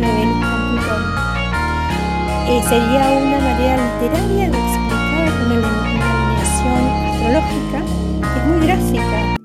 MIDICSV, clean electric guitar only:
0, 0, Header, 1, 2, 480
1, 0, Start_track
1, 0, Key_signature, -5, "major"
1, 0, Tempo, 744417
1, 1232, Time_signature, 6, 3, 24, 8
1, 6039, End_track
2, 0, Start_track
2, 0, Title_t, "Clean electric guitar"
2, 0, Program_c, 0, 27
2, 0, Note_on_c, 0, 46, 63
2, 37, Note_on_c, 0, 58, 53
2, 273, Note_on_c, 0, 61, 63
2, 498, Note_off_c, 0, 58, 0
2, 506, Note_on_c, 0, 58, 59
2, 749, Note_off_c, 0, 61, 0
2, 752, Note_on_c, 0, 61, 65
2, 984, Note_on_c, 0, 65, 53
2, 992, Note_off_c, 0, 46, 0
2, 1225, Note_on_c, 0, 37, 61
2, 1229, Note_off_c, 0, 58, 0
2, 1468, Note_on_c, 0, 44, 56
2, 1713, Note_on_c, 0, 49, 69
2, 1944, Note_off_c, 0, 44, 0
2, 1952, Note_on_c, 0, 44, 58
2, 2180, Note_off_c, 0, 49, 0
2, 2188, Note_on_c, 0, 49, 63
2, 2429, Note_off_c, 0, 37, 0
2, 2434, Note_off_c, 0, 61, 0
2, 2437, Note_on_c, 0, 56, 59
2, 2670, Note_off_c, 0, 49, 0
2, 2672, Note_off_c, 0, 44, 0
2, 2674, Note_off_c, 0, 56, 0
2, 2675, Note_on_c, 0, 46, 64
2, 2920, Note_on_c, 0, 58, 55
2, 3167, Note_on_c, 0, 61, 64
2, 3241, Note_off_c, 0, 65, 0
2, 3392, Note_off_c, 0, 58, 0
2, 3400, Note_on_c, 0, 58, 55
2, 3630, Note_off_c, 0, 61, 0
2, 3633, Note_on_c, 0, 61, 59
2, 3874, Note_off_c, 0, 46, 0
2, 3874, Note_on_c, 0, 65, 58
2, 4113, Note_on_c, 0, 37, 61
2, 4116, Note_off_c, 0, 58, 0
2, 4351, Note_on_c, 0, 44, 53
2, 4825, Note_off_c, 0, 44, 0
2, 4833, Note_on_c, 0, 44, 55
2, 5302, Note_off_c, 0, 61, 0
2, 5305, Note_on_c, 0, 56, 56
2, 5314, Note_off_c, 0, 37, 0
2, 5545, Note_on_c, 0, 46, 57
2, 5550, Note_off_c, 0, 56, 0
2, 5554, Note_off_c, 0, 44, 0
2, 5791, Note_on_c, 0, 58, 60
2, 6039, Note_off_c, 0, 46, 0
2, 6039, Note_off_c, 0, 58, 0
2, 6039, Note_off_c, 0, 65, 0
2, 6039, End_track
0, 0, End_of_file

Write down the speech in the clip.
de Venus con Plutón. Eh, sería una manera literaria de explicar una, alineación astrológica que es muy gráfica,